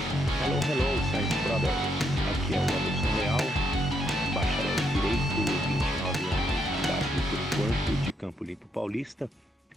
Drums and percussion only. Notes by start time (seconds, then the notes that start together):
0.10 crash
0.28 kick, crash
0.38 snare
0.46 crash
0.62 snare, crash
0.80 kick, crash
0.97 kick, crash
1.15 crash
1.23 snare
1.31 snare, crash
1.48 crash
1.65 kick, crash
1.84 crash
2.01 snare, crash
2.17 kick, crash
2.35 kick, crash
2.52 crash
2.61 snare
2.68 snare, crash
2.86 crash
3.03 kick, crash
3.13 snare
3.20 crash
3.39 snare, crash
3.56 kick, crash
3.73 kick, crash
3.92 crash
4.09 snare, crash
4.26 crash
4.43 kick, crash
4.61 crash
4.78 snare, crash
4.95 kick, crash
5.12 kick, crash
5.30 crash
5.47 snare, crash
5.63 crash
5.80 kick, crash
5.98 crash
6.14 snare, crash
6.32 kick, crash
6.49 kick, crash
6.66 crash
6.75 snare
6.84 snare, crash
7.01 snare
7.18 kick, crash
7.35 crash
7.52 snare, crash
7.69 kick, crash
7.87 kick, crash
8.05 crash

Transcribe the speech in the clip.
Hello, hello, Science Brothers. Aqui é o Anderson Leal, bacharel em Direito, 29 anos de idade por enquanto, de Campo Limpo Paulista.